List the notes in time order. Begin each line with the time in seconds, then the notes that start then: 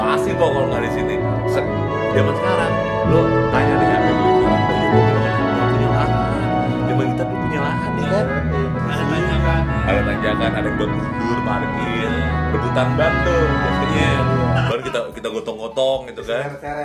Already playing: A1 A2 E5
0.01 E3 D4 F#4 C#5 E5 A5
0.25 E1 E2 E3 C#4 E4 C#5 E5 A5
0.48 E3 E4 G#4 C#5 E5 A5
0.71 A1 A2 F#3 D4 F#4 D5 B5
0.95 F#3 D5 F#5 B5
1.18 A1 A2 F#3 C#4 E4 D5 B5
1.41 F#3 D4 F#4 D5 F#5 B5
1.65 G#1 G#2 E3 E4 G#4 B4 D5 B5
1.87 E3 A4 C#5 D5 E5 B5
1.91 D5
2.12 G#1 G#2 E3 G#4 B4 D5 B5
2.36 E3 B4 D5 E5 B5
2.59 A1 A2 E3 A4 C#5 A5
2.81 E3 C#5 E5 A5
3.05 E1 E2 E3 E4 A4 C#5 A5
3.29 E3 C#5 E5 A5
3.52 A1 A2 E3 A3 C#4 E5 F#5 A5
3.75 D#4 F#4 E5 F#5 A5
3.98 A1 A2 F#3 B3 D#4 F#5 B5
4.22 D#4 F#4 F#5 B5
4.45 G#1 G#2 E3 B3 E4 E5 G#5 B5
4.68 G#4 B4 E5 G#5 B5
4.91 A1 A2 F#3 F#4 A4 C#5 F#5 A5
5.14 A4 C#5 F#5 A5
5.38 A#1 A#2 F#3 A#3 C#4 D#5 E5 F#5
5.62 D#4 F#4
5.86 F#3 C#4 E4 C#5 E5 F#5
6.00 B3 D#4
6.11 A#3 C#4
6.35 B1 B2 F#3 B3 D#4 D#5 F#5
7.33 E1 E2 B4
7.58 B3 E5 G#5
7.81 E1 E2 A3
8.05 A3 A4 C#5 F#5
8.28 D#2 B3 G#4
8.52 B3 F#4 B4 F#5
8.74 E1 E2 G#3 E4
8.96 E4 F#4 B4 G#5
9.19 C#2 E4 G#4
9.43 E4 B4 C#5 G#5
9.67 A1 A2 C#4 A4
9.92 E4 G#4 C#5 F#5
10.16 B1 B2 D#4 F#4
10.42 D#4 B4 F#5
10.64 F#1 B2 G#4
10.77 A4
10.87 A2 D#4 B4
10.93 F#5
11.01 C#5
11.12 E1 E2 B3 E4 B4 G#5
11.61 C#4 A4 F#5
11.85 A4
12.07 D#2 B3 G#4 B4
12.31 F#4
12.53 E1 E2 B3 E4 E5 G#5
12.99 C#2 C#3 C#4 G#4 E5 G#5
13.24 A4
13.47 B1 B2 D#4 F#5 B5
13.71 F#4
13.96 E1 E2 B3 E4 E5 G#5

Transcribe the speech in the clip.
pasti bohong kalau nggak di sini. Kalau pagi. zaman sekarang lu tanya deh abg gue sekarang belajar mobil mana? Nggak punya lahan. Zaman kita dulu punya lahan nih kan? Aduh, iya ada tanjakannya. Ada tanjakan ada yang buat mundur parkir. Rebutan ban tuh biasanya. Iya, iya. ban kita kita gotong-gotong gitu kan.